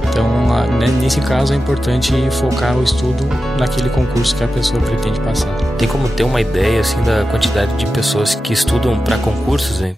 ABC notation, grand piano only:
X:1
M:4/4
L:1/16
Q:"Swing 16ths" 1/4=73
K:C#phr
V:1 name="Grand piano"
[C,B,EGc]3 [C,B,^DEGc]6 z [C,B,EGc]4- [C,B,EGc] z | [D,B,FABc]6 z [D,B,FAc]3 [D,B,FAd]4- [D,B,FAd] z | [C,B,EGc]3 [C,B,EGe]6 z [C,B,EGc]4- [C,B,EGc] z |]